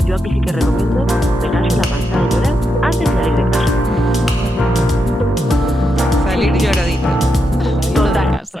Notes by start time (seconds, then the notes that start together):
Already playing: F1 F3 A3 C4 E4 A4 C5
0.00 kick, shaker
0.17 shaker
0.31 C2
0.47 mid tom, shaker
0.60 A#1 G3 A#3 D4 F4 A#4, kick, open hi-hat, high conga, shaker
0.77 A#1, shaker
0.92 low conga
1.07 G3 A#3 D4 F4 C5, open hi-hat, high conga, shaker
1.22 D4, kick, open hi-hat, shaker
1.40 shaker
1.53 A#1 D4
1.70 mid tom, open hi-hat, high conga, shaker
1.83 finger snap, kick, open hi-hat, shaker
2.01 shaker
2.13 G3 A#3 D4 F4 A#4, mid tom, high conga, low conga
2.31 A#1, open hi-hat, shaker
2.45 kick, open hi-hat, shaker
2.62 high conga, shaker
2.75 A#4
2.92 open hi-hat, shaker
3.05 A#1 G3 A#3 D4 F4 A#4, kick, open hi-hat, high conga, shaker
3.23 A#1, shaker
3.37 low conga
3.52 G3 A#3 D4 F4 C5, open hi-hat, high conga, shaker
3.67 D4, kick, open hi-hat, shaker
3.85 shaker
3.97 A#1 D4
4.14 open hi-hat, high conga, shaker
4.28 finger snap, kick, open hi-hat, shaker
4.46 shaker
4.57 A#1 G3 A#3 D4 F4 A#4, high conga, low conga
4.76 mid tom, open hi-hat, shaker
4.89 kick, open hi-hat, shaker
5.06 high conga, shaker
5.20 G1 A#4
5.37 mid tom, open hi-hat, shaker
5.50 C2 E3 A#3 C4 D4 A4, kick, open hi-hat, high conga, shaker
5.68 C2, shaker
5.80 low conga
5.97 E3 A#3 C4 D4 A#4, open hi-hat, high conga, shaker
6.12 D4, kick, open hi-hat, shaker
6.30 shaker
6.43 C2 D4
6.59 mid tom, open hi-hat, high conga, shaker
6.73 finger snap, kick, open hi-hat, shaker
6.91 shaker
7.03 E3 A#3 C4 D4 A4, mid tom, high conga, low conga
7.21 C2, open hi-hat, shaker
7.35 kick, open hi-hat, shaker
7.52 high conga, shaker
7.66 A4
7.82 open hi-hat, shaker
7.95 C2 E3 A#3 C4 D4 A4, kick, open hi-hat, high conga, shaker
8.13 C2, shaker
8.27 low conga